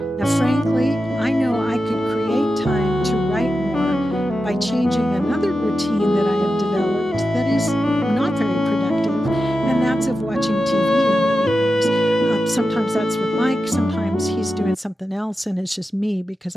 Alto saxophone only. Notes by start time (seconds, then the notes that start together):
0.21 C#4
0.44 D4
0.65 E4
1.53 A4
2.28 G#4
2.65 F#4
3.37 E4
3.74 D4
3.93 C#4
4.12 B3
4.30 A3
4.48 G#3
4.67 A3
4.83 B3
5.20 D4
5.99 G#4
6.76 F#4
7.12 E4
7.68 C#4
7.84 D4
8.03 B3
8.19 C#4
8.26 D4
8.32 C#4
8.90 E4
9.08 D4
9.27 E4
10.36 C#5
11.47 B4
12.58 A4
13.72 D4
13.93 E4
14.14 F#4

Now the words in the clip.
Now, frankly, I know I could create time to write more by changing another routine that I have developed that is not very productive, and that's of watching TV in the evenings. Uh, sometimes that's with Mike, sometimes he's doing something else, and it's just me because